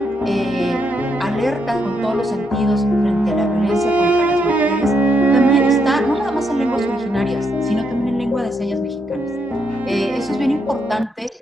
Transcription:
Already playing: upright piano C2 C4 D#4 G4
0.04 cello A#3
0.21 upright piano A#1, cello C4
0.59 upright piano F4
0.98 upright piano C#3
1.35 cello A#3, upright piano G#4
1.74 upright piano F4
2.13 upright piano G#4
2.51 upright piano C#2, cello G#3
2.91 upright piano F4
3.30 upright piano D#4
3.69 cello F4, upright piano G#4
4.07 upright piano F4
4.45 cello D#4, upright piano G#4
4.83 upright piano C#2, cello C#4
5.20 upright piano F4
5.60 upright piano A#3
5.98 cello A#3, upright piano G#4
6.35 upright piano F4
6.75 upright piano G#4
7.14 upright piano C2, cello C4
7.53 upright piano D#4
7.93 upright piano G3
8.31 upright piano C5
8.71 upright piano D#4
9.10 cello C#4, upright piano C5
9.51 upright piano A#1, cello C4
9.89 upright piano F4
10.28 upright piano G#3
10.66 cello A#3, upright piano C#5

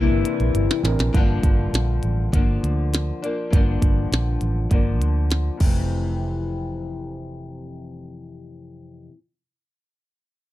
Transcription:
Already playing: nylon-string guitar C3 E3 A#3, upright piano E3 D4 A#4, clean electric guitar E4, ambient pad A#4 D5 E5 C6
0.00 nylon-string guitar D4
0.10 fingered electric bass G1
0.25 closed hi-hat
0.40 fingered electric bass A#1, closed hi-hat
0.54 fingered electric bass G1, closed hi-hat
0.71 snare
0.83 fingered electric bass A1, upright piano E3 C4 D4 A#4, snare, closed hi-hat
0.99 fingered electric bass A#1, snare, closed hi-hat
1.13 fingered electric bass G1, nylon-string guitar G2 D3 F3, kick, closed hi-hat
1.17 nylon-string guitar A#3 D4
1.43 fingered electric bass G1, kick, closed hi-hat
1.73 fingered electric bass A#1, snare, closed hi-hat
2.03 fingered electric bass A1, closed hi-hat
2.32 fingered electric bass G1, nylon-string guitar D3 F3 A#3, kick, closed hi-hat
2.36 nylon-string guitar D4
2.63 fingered electric bass D2, closed hi-hat
2.94 snare, closed hi-hat
3.22 nylon-string guitar F3 A#3 D4, closed hi-hat
3.50 fingered electric bass G1, nylon-string guitar G2 D3 F3, kick, closed hi-hat
3.55 nylon-string guitar A#3 D4
3.82 fingered electric bass G1, kick, closed hi-hat
4.12 fingered electric bass A#1, snare, closed hi-hat
4.41 fingered electric bass A1, closed hi-hat
4.70 fingered electric bass G1, nylon-string guitar D3 F3 A#3, kick, closed hi-hat
4.74 nylon-string guitar D4
5.01 fingered electric bass D2, closed hi-hat
5.31 snare, closed hi-hat
5.57 fingered electric bass F1, nylon-string guitar F2 C3, kick, crash
5.63 nylon-string guitar E3 A3
5.67 nylon-string guitar C4

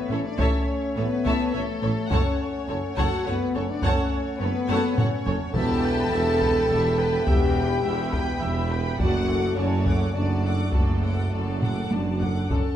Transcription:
Already playing: woodwind section A3 A4 C#5 E5, french horn section B3, violin section B4
0.09 tuba A1, double bass section A1, cello section A2, french horn section C#4, viola section A4 C#5, violin section A4 C#5
0.25 french horn section D4, violin section D5
0.38 tuba A1, double bass section A1, cello section A2, french horn section C#4, viola section A4 C#5, violin section C#5 E5 A5, taiko
0.96 tuba A1, double bass section A1, cello section A2, french horn section B3, violin section A4 B4 C#5, viola section A4 C#5
1.24 double bass section A1, tuba A1, cello section A2, viola section A4 C#5, violin section E5 A5, taiko
1.52 double bass section A1, tuba A1, cello section A2, french horn section A3, viola section A4 C#5, violin section A4 C#5 E5
1.82 tuba A1, double bass section A1, cello section A2, violin section A4 C#5, viola section A4 C#5
2.10 double bass section F#1, tuba F#1, cello section F#2, woodwind section A3 A4 C#5 F#5, french horn section C#4, viola section A4 C#5, violin section C#5 F#5 A5, taiko
2.68 tuba F#1, double bass section F#1, cello section F#2, violin section A4 C#5, viola section A4 C#5
2.96 tuba F#1, double bass section F#1, cello section F#2, french horn section F#4, viola section A4 C#5, violin section F#5 A5, taiko
3.26 tuba F#1, double bass section F#1, cello section F#2, french horn section B3, viola section A4 C#5, violin section B4 C#5 F#5
3.54 double bass section F#1, tuba F#1, cello section F#2, french horn section C#4, viola section A4 C#5, violin section A4 C#5
3.70 french horn section D4, violin section D5
3.83 double bass section F#1, tuba F#1, cello section F#2, french horn section C#4, viola section A4 C#5, violin section C#5 F#5 A5, taiko
4.40 double bass section F#1, tuba F#1, cello section F#2, french horn section B3, viola section A4 C#5, violin section A4 B4 C#5
4.69 double bass section F#1, tuba F#1, cello section F#2, viola section A4 C#5, violin section F#5 A5, taiko high
4.96 double bass section F#1, tuba F#1, cello section F#2, french horn section C#4, viola section A4 C#5, violin section C#5 F#5, taiko low-mid
5.26 tuba F#1, double bass section F#1, cello section F#2, violin section A4 C#5, viola section A4 C#5, taiko low
5.53 double bass section E1, tuba E1, cello section E2, woodwind section B3 G4 B4 E5, viola section G4 E5, french horn section A4, violin section G5 A5 B5, taiko
5.84 viola section B4 G5, violin section G5 B5
6.12 double bass section E1, tuba E1, cello section E2, viola section G4 E5, violin section G5 B5
6.41 viola section B4 G5, violin section G5 B5, taiko
6.69 double bass section E1, tuba E1, cello section E2, viola section G4 E5, violin section G5 B5
6.98 viola section B4 G5, violin section G5 B5
7.26 double bass section E1, tuba E1, cello section E2, french horn section G4, viola section G4 E5, violin section G5 B5, taiko
7.56 viola section B4 G5, violin section G5 B5
7.84 double bass section E1, tuba E1, cello section E2, viola section G4 E5, violin section G5 B5
8.12 french horn section G4, viola section B4 G5, violin section G5 B5, taiko
8.41 double bass section E1, tuba E1, cello section E2, viola section G4 E5, violin section G5 B5
8.70 viola section B4 G5, violin section G5 B5
8.99 double bass section F#1, tuba F#1, cello section F#2, woodwind section A3 F#4 A4 F#5, viola section F#4 D5, french horn section F#4, violin section F#5 A5, taiko
9.27 viola section A4 F#5, violin section F#5 D6
9.56 double bass section F#1, tuba F#1, cello section F#2, french horn section C#4, viola section F#4 D5, violin section C#5 A5
9.85 viola section A4 F#5, violin section F#5 D6, taiko
10.14 double bass section F#1, tuba F#1, cello section F#2, french horn section D4, viola section F#4 D5, violin section D5 A5
10.43 viola section A4 F#5, violin section F#5 D6
10.72 double bass section F#1, tuba F#1, cello section F#2, french horn section A3, viola section F#4 D5, violin section A4 A5, taiko
11.02 viola section A4 F#5, violin section F#5 D6
11.32 double bass section F#1, tuba F#1, cello section F#2, viola section F#4 D5, violin section A5
11.61 viola section A4 F#5, violin section F#5 D6, taiko low-mid
11.90 double bass section F#1, tuba F#1, cello section F#2, french horn section D4, viola section F#4 D5, violin section A5, taiko high
12.20 viola section A4 F#5, violin section F#5 D6, taiko low
12.49 double bass section F#1, cello section F#2, french horn section C#4, viola section A4, violin section C#5 A5, taiko

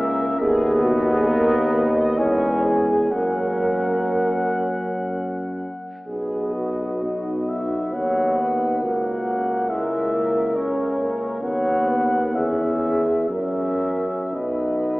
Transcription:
Already playing: tuba C#2, euphonium C#4, french horn section A#4
0.00 trombone A#3, flugelhorn E5
0.40 tuba D#2, trombone B3, euphonium B3, french horn section G#4, flugelhorn D#5
0.83 french horn section F#4
1.07 french horn section G#4
1.27 euphonium A#3, french horn section A#4
1.71 french horn section B4
1.96 french horn section D#5
2.17 tuba E2, euphonium G#3, trombone C#4, french horn section C#5, flugelhorn G#5
2.65 french horn section G#4
3.11 tuba F#2, euphonium A#3, trombone C#4, french horn section A#4, flugelhorn F#5
6.07 tuba B1, trombone B3, euphonium B3, french horn section G#4, flugelhorn D#5
6.54 french horn section F#4
7.03 trombone B3, euphonium D#4, flugelhorn D#5
7.49 flugelhorn E5
7.93 tuba D#2, euphonium D#4, french horn section C#5, flugelhorn F#5
8.37 french horn section B4
8.80 tuba C#2, trombone A#3, euphonium F#4, french horn section A#4, flugelhorn F#5
9.69 trombone G#3, euphonium E4, flugelhorn E5
10.13 trombone A#3
10.56 trombone C#4, euphonium C#4, flugelhorn C#5
10.99 euphonium A#3
11.42 tuba D#2, trombone B3, euphonium B3, french horn section C#5, flugelhorn F#5
11.88 french horn section B4
12.12 french horn section A#4
12.34 tuba E2, trombone C#4, french horn section G#4, flugelhorn E5
13.27 tuba F#2, trombone C#4, euphonium C#4, french horn section A#4, flugelhorn E5
14.33 tuba B1, trombone B3, euphonium D#4, french horn section B4, flugelhorn D#5

